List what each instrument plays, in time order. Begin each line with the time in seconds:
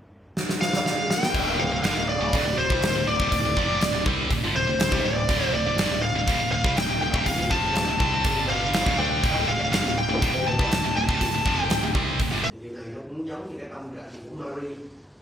0.37 snare
0.49 snare
0.61 lead electric guitar F5, snare
0.73 snare
0.86 snare
1.10 lead electric guitar G5, snare
1.23 snare
1.34 picked electric bass D1, distorted electric guitar D2 A2 D3, kick, open hi-hat
1.59 picked electric bass D1, distorted electric guitar D2 A2, lead electric guitar F5
1.71 picked electric bass D1, distorted electric guitar D2 A2
1.83 picked electric bass G1, distorted electric guitar G2 D3, lead electric guitar F5, snare, open hi-hat
1.95 picked electric bass D1, distorted electric guitar D2 A2
2.09 lead electric guitar D5
2.20 picked electric bass D1, distorted electric guitar D2 A2
2.33 picked electric bass D1, distorted electric guitar D2 A2, kick, open hi-hat
2.45 picked electric bass D1, distorted electric guitar D2 A2
2.57 picked electric bass D1, distorted electric guitar D2 A2, lead electric guitar C5
2.70 picked electric bass C2, distorted electric guitar C3 G3, kick
2.81 picked electric bass D1, distorted electric guitar D2 A2, snare, open hi-hat
2.94 picked electric bass D1, distorted electric guitar D2 A2
3.06 picked electric bass D1, distorted electric guitar D2 A2, lead electric guitar D5
3.20 picked electric bass D1, distorted electric guitar D2 A2, kick
3.32 picked electric bass D1, distorted electric guitar D2 A2, kick, open hi-hat
3.44 picked electric bass D1, distorted electric guitar D2 A2
3.57 picked electric bass F1, distorted electric guitar F2 C3 F3, kick
3.81 picked electric bass D1, distorted electric guitar D2 A2, snare, open hi-hat
3.93 picked electric bass D1, distorted electric guitar D2 A2
4.06 picked electric bass C2, distorted electric guitar C3 G3 C4, kick
4.31 picked electric bass D1, distorted electric guitar D2 A2, kick, open hi-hat
4.43 picked electric bass G1, distorted electric guitar G2 D3
4.55 picked electric bass D1, distorted electric guitar D2 A2, lead electric guitar C5
4.67 picked electric bass D1, distorted electric guitar D2 A2
4.79 picked electric bass D1, distorted electric guitar D2 A2, snare, open hi-hat
4.92 picked electric bass C2, distorted electric guitar C3 G3, kick
5.03 picked electric bass D1, distorted electric guitar D2 A2, lead electric guitar D5
5.29 picked electric bass D1, distorted electric guitar D2 A2 D3, kick, open hi-hat
5.52 picked electric bass D1, distorted electric guitar D2 A2, lead electric guitar D5
5.65 picked electric bass D1, distorted electric guitar D2 A2
5.76 picked electric bass G1, distorted electric guitar G2 D3, snare, open hi-hat
5.89 picked electric bass D1, distorted electric guitar D2 A2
6.02 lead electric guitar F5
6.14 picked electric bass D1, distorted electric guitar D2 A2
6.28 picked electric bass D1, distorted electric guitar D2 A2, kick, open hi-hat
6.39 picked electric bass D1, distorted electric guitar D2 A2
6.50 picked electric bass D1, distorted electric guitar D2 A2, lead electric guitar F5
6.64 picked electric bass C2, distorted electric guitar C3 G3, kick
6.76 picked electric bass D1, distorted electric guitar D2 A2, lead electric guitar G5, snare, open hi-hat
6.89 picked electric bass D1, distorted electric guitar D2 A2
7.01 picked electric bass D1, distorted electric guitar D2 A2, lead electric guitar G5
7.13 picked electric bass D1, distorted electric guitar D2 A2, kick
7.26 picked electric bass D1, distorted electric guitar D2 A2, lead electric guitar F5, kick, open hi-hat
7.38 picked electric bass D1, distorted electric guitar D2 A2
7.50 picked electric bass F1, distorted electric guitar F2 C3 F3, lead electric guitar A5, kick
7.75 picked electric bass D1, distorted electric guitar D2 A2, snare, open hi-hat
7.87 picked electric bass D1, distorted electric guitar D2 A2
7.99 picked electric bass C2, distorted electric guitar C3 G3 C4, kick
8.24 picked electric bass G1, distorted electric guitar G2 D3 G3, kick, open hi-hat
8.50 lead electric guitar F5
8.73 snare, open hi-hat
8.86 picked electric bass D1, distorted electric guitar D2 A2, kick
8.98 picked electric bass D2, distorted electric guitar D3 A3 D4, lead electric guitar G5
9.23 picked electric bass D1, distorted electric guitar D2 A2 D3, kick, open hi-hat
9.47 picked electric bass D1, distorted electric guitar D2 A2, lead electric guitar F5
9.60 picked electric bass D1, distorted electric guitar D2 A2
9.72 picked electric bass G1, distorted electric guitar G2 D3, lead electric guitar F5, snare, open hi-hat
9.84 picked electric bass D1, distorted electric guitar D2 A2
9.98 lead electric guitar G5
10.08 picked electric bass D1, distorted electric guitar D2 A2
10.22 picked electric bass D1, distorted electric guitar D2 A2, kick, open hi-hat
10.33 picked electric bass D1, distorted electric guitar D2 A2
10.46 picked electric bass D1, distorted electric guitar D2 A2, lead electric guitar A5
10.59 picked electric bass C2, distorted electric guitar C3 G3, kick
10.71 picked electric bass D1, distorted electric guitar D2 A2, snare, open hi-hat
10.84 picked electric bass D1, distorted electric guitar D2 A2
10.96 picked electric bass D1, distorted electric guitar D2 A2, lead electric guitar A5
11.08 picked electric bass D1, distorted electric guitar D2 A2, kick
11.21 picked electric bass D1, distorted electric guitar D2 A2, kick, open hi-hat
11.33 picked electric bass D1, distorted electric guitar D2 A2
11.46 picked electric bass F1, distorted electric guitar F2 C3 F3, kick
11.64 lead electric guitar G5
11.70 picked electric bass D1, distorted electric guitar D2 A2, snare, open hi-hat
11.83 picked electric bass D1, distorted electric guitar D2 A2
11.95 picked electric bass C2, distorted electric guitar C3 G3 C4, kick
12.20 picked electric bass D1, distorted electric guitar D2 A2, kick, open hi-hat
12.32 picked electric bass G1, distorted electric guitar G2 D3
12.44 picked electric bass D1, distorted electric guitar D2 A2, lead electric guitar F5